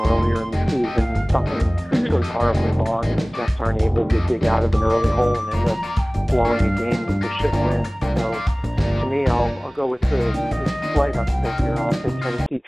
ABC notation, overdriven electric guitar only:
X:1
M:4/4
L:1/16
Q:"Swing 16ths" 1/4=96
K:Fmix
V:1 name="Overdriven electric guitar"
[GAe] z2 [GAe] z [GAe] z3 [GAe] z4 [GAe] [GAe] | [GAe] z2 [GAe] z [GAe] z4 [GAe] z [GAe] z2 [GAe] | [FBd] z2 [FBd] z [FBd] z3 [FBd] z4 [FBd] [FBd] | [FBd] z2 [FBd] z [FBd] z2 [FBd]2 z [FBd]2 z3 |
[FBe]2 z3 [FBe] z3 [FBe] z4 [FBe] [FBe] |]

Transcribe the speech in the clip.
earlier in the season, something Mhm. goes horribly wrong, and the Jets aren't able to dig out of an early hole and end up blowing a game that they should win. So, to me, I'll I'll go with the, the slight upset here. I'll say Tennessee